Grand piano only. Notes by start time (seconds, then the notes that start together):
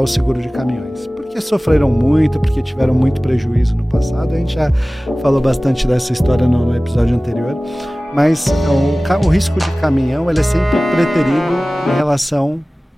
Already playing: A3 B3 D4 F4
0.54 A3 B3 D4 G4
0.63 G#5
1.67 A3 C#4 E4 F#4
1.76 G#4
2.80 A3 C#4 E4 G#4
3.93 A3 C#4 D4 F#4
5.06 A3 C#4 D4 F#4
6.19 G3 B3 D4 F#4
6.26 G#3
7.33 G#3 B3 D4 G#4
8.47 F#3 G#3 D4
10.73 C#3 G#3 B3 D4 F4
11.86 C#3 A3 B3 D4 E4
11.95 F4